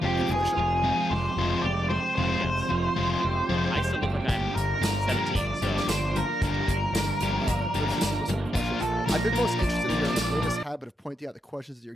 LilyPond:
<<
  \new Staff \with { instrumentName = "Lead electric guitar" } { \time 4/4 \key f \major \tempo 4 = 113 g'8 aes'4. c''4 d''8 c''8 | c''2.~ c''8 r8 | g'8 bes'4. d''4 c''8 bes'8 | bes'2.~ bes'8 r8 |
f'8 a'8 bes'4 d''2 | }
  \new Staff \with { instrumentName = "Distorted electric guitar" } { \time 4/4 \key f \major <f aes c' f'>8 r4 <f aes c' f'>8 r8 <f aes c' f'>8 r4 | <f aes c' f'>8 r4 <f aes c' f'>8 r8 <f aes c' f'>8 r4 | <g bes d' g'>8 r4 <g bes d' g'>8 r8 <g bes d' g'>8 r4 | <g bes d' g'>8 r4 <g bes d' g'>8 r8 <g bes d' g'>8 r4 |
<f bes d' bes'>8 r4 <f bes d' bes'>8 r8 <f bes d' bes'>8 r4 | }
  \new Staff \with { instrumentName = "Clean electric guitar" } { \clef bass \time 4/4 \key f \major f,4 f8 aes8 g'8 aes8 g'8 c'8 | f,4 f8 aes8 g'8 aes8 g'8 c'8 | g,4 d8 f8 d'8 f8 d'8 bes8 | g,4 d8 f8 d'8 f8 d'8 bes8 |
bes,4 bes,8 f8 d'8 f8 d'8 bes8 | }
  \new Staff \with { instrumentName = "Picked electric bass" } { \clef bass \time 4/4 \key f \major f,,8 f,,8 f,,4 f,,8 f,,8 f,,4 | f,,8 f,,8 f,,8 f,,8 f,,8 f,,8 f,,8 fis,,8 | g,,8 g,,8 g,,4 g,,8 g,,8 g,,4 | g,,8 g,,8 g,,8 g,,8 g,,8 g,,8 g,,8 g,,8 |
bes,,8 bes,,8 bes,,4 bes,,8 bes,,8 bes,,4 | }
  \new DrumStaff \with { instrumentName = "Drums" } \drummode { \time 4/4 r4 r4 r4 r4 | r4 r4 r4 r4 | <hh bd>8 hh8 <hh sn tamb>8 hh8 <hh bd>8 hh16 sn16 <hh sn tamb>8 hh8 | <hh bd>8 <hh bd>8 <hh sn tamb>8 hh8 <hh bd>8 hh16 sn16 <hh sn tamb>8 hh8 |
<hh bd>8 hh8 <hh sn tamb>8 hh8 <hh bd>8 hh16 sn16 <hh sn tamb>8 hh8 | }
>>